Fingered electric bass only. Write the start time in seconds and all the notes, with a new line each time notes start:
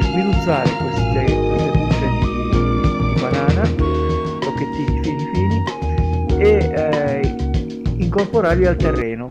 0.97 A1
1.28 G#1
1.75 A#1
2.23 B1
2.53 A#1
3.01 A#1
3.48 E2
3.79 D#2
4.26 muted fingered electric bass stroke
4.73 muted fingered electric bass stroke
4.89 C#2
5.36 F#2
5.83 D#2
5.98 E2
6.30 D#2
6.77 muted fingered electric bass stroke
7.24 muted fingered electric bass stroke
7.40 C#2
7.86 A#1
8.50 C2
8.81 B1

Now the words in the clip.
sminuzzare queste, queste bucce di, di, banana tocchettini fini fini e eh, incorporarli al terreno,